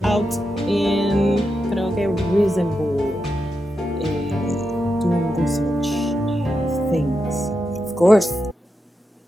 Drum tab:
HH |xxxxxxxx|xxxxxxxx|--------|--------|
SD |--r--r--|r---r--r|--------|--------|
BD |o--oo--o|o--oo--o|--------|--------|